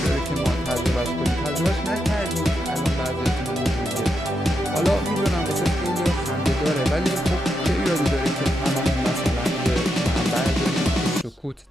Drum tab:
HH |x---x-x-x---xx--x---x---x---x---|x---x-x-x---xx--x---x---x---x---|x---x-x-x---xx--x---x---x---x---|x---x-x-x---xx--x---x---x---x---|
SH |--------------x---------------x-|--------------x-------x-----x---|--------------x---------------x-|--------------x-------x-----x---|
SD |o-------o-------o-------o-------|o-------o-------o-------o-------|o-------o-------o-------o-------|o-------o-------o-------o-------|
BD |o-------o-------o-------o-------|o-------o-------o-------o-------|o-------o-------o-------o-------|o-------o-------o-------o-------|

HH |x---x-x-x---ox--x---x---x---x---|x---x-x-x---ox--x---x---x---x---|x---x-x-x---ox--x---x---x---x---|
SH |--------------x---------------x-|--------------x-------x-----x---|--------------x---------------x-|
SD |o---o---o---o---o---o---o---o---|o---o---o---o---o---o---o---o---|o-o-o-o-o-o-o-o-o-o-o-o-o-o-o-o-|
BD |o-------o-------o-------o-------|o-------o-------o-------o-------|o-------o-------o-------o-------|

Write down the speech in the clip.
داره که ما تجربهش کنیم؟ تجربهش نکردیم که الان وضعیتمون اینجوریه. حالا می‌دونم واسه خیلی خنده داره ولی خب چه ایرادی داره که هممون مثلا یه شنبر داریم و تو سکوت